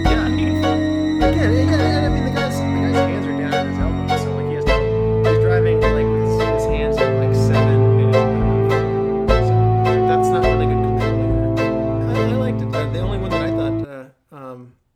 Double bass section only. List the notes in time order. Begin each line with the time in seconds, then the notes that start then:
0.06 F#1
1.22 F#1
2.38 F#1
3.52 F#1
4.67 A1
5.82 A1
6.98 A1
8.13 A1
9.28 A1
10.44 A1
11.60 A1
12.74 A1